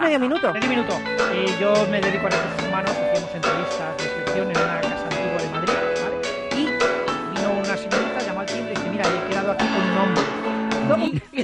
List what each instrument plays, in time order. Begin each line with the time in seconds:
0.36 lead electric guitar G4
0.62 fingered electric bass A1, steel-string acoustic guitar A2 E3 A3 C#4 A4, lead electric guitar A4, kick, closed hi-hat
0.89 steel-string acoustic guitar A3 C#4 A4, closed hi-hat
1.06 lead electric guitar B4
1.17 steel-string acoustic guitar A2 E3 A3 C#4 A4, cross-stick, closed hi-hat
1.46 steel-string acoustic guitar A3 C#4 A4, lead electric guitar C#5, closed hi-hat
1.74 fingered electric bass E2, steel-string acoustic guitar E3 A3 C#4 A4, closed hi-hat
2.02 fingered electric bass E2, steel-string acoustic guitar A3 C#4 A4, lead electric guitar E5, kick, closed hi-hat
2.31 steel-string acoustic guitar A2 E3 A3 C#4 A4, cross-stick, closed hi-hat
2.49 lead electric guitar D5
2.58 steel-string acoustic guitar C#4 A4, lead electric guitar D5, kick, closed hi-hat
2.63 steel-string acoustic guitar A3
2.87 fingered electric bass G1, steel-string acoustic guitar G2 D3 G3 B3 D4 G4, kick, closed hi-hat
3.15 steel-string acoustic guitar G3 B3 D4 G4, lead electric guitar C#5, closed hi-hat
3.43 steel-string acoustic guitar G2 D3 G3 B3 D4 G4, lead electric guitar C#5, cross-stick, closed hi-hat
3.70 steel-string acoustic guitar G3 B3 D4 G4, closed hi-hat
3.98 fingered electric bass D2, steel-string acoustic guitar G3 B3 D4 G4, lead electric guitar B4, closed hi-hat
4.26 fingered electric bass D2, steel-string acoustic guitar G3 B3 D4 G4, kick, closed hi-hat
4.54 steel-string acoustic guitar G2 D3 G3 B3 D4 G4, cross-stick, closed hi-hat
4.83 steel-string acoustic guitar G3 B3 D4 G4, lead electric guitar G4, kick, closed hi-hat
5.11 fingered electric bass E1, steel-string acoustic guitar E2 B2 E3 B3 E4 G#4, lead electric guitar G#4, kick, closed hi-hat
5.38 steel-string acoustic guitar E3 B3 E4 G#4, closed hi-hat
5.54 lead electric guitar A4
5.67 steel-string acoustic guitar E2 B2 E3 B3 E4 G#4, lead electric guitar B4, cross-stick, closed hi-hat
5.95 steel-string acoustic guitar E3 B3 E4 G#4, closed hi-hat
6.23 fingered electric bass B1, steel-string acoustic guitar E3 B3 E4 G#4, lead electric guitar C#5, closed hi-hat
6.51 fingered electric bass B1, steel-string acoustic guitar E3 B3 E4 G#4, kick, closed hi-hat
6.67 lead electric guitar B4
6.80 steel-string acoustic guitar E2 B2 E3 B3 E4 G#4, cross-stick, closed hi-hat
7.08 steel-string acoustic guitar E3 B3 E4 G#4, lead electric guitar A4, kick, closed hi-hat
7.36 fingered electric bass D2, steel-string acoustic guitar D3 F#3 A3 D4 E4, kick, closed hi-hat
7.64 steel-string acoustic guitar A3 D4 E4, closed hi-hat
7.91 steel-string acoustic guitar D3 F#3 A3 D4 E4, cross-stick, closed hi-hat
8.19 steel-string acoustic guitar A3 D4 E4, closed hi-hat
8.47 fingered electric bass A1, steel-string acoustic guitar F#3 A3 D4 E4, closed hi-hat
8.75 fingered electric bass A1, steel-string acoustic guitar A3 D4 E4, kick, closed hi-hat
9.03 steel-string acoustic guitar D3 F#3 A3 D4 E4, cross-stick, closed hi-hat
9.31 steel-string acoustic guitar A3 D4 E4, kick, closed hi-hat
9.57 fingered electric bass A1, steel-string acoustic guitar A2 E3 A3, upright piano F#5, kick, crash
9.61 steel-string acoustic guitar C#4 A4, upright piano G5
9.74 upright piano E5
9.87 steel-string acoustic guitar A3 C#4 A4, upright piano C5
10.01 upright piano A4
10.15 steel-string acoustic guitar E3 A3 C#4 A4, upright piano C#4 A4, snare, closed hi-hat
10.44 clean electric guitar A2 E3, steel-string acoustic guitar A3 C#4 A4
10.71 steel-string acoustic guitar A2 E3 A3 C#4 A4, kick, closed hi-hat
10.99 steel-string acoustic guitar A3 C#4 A4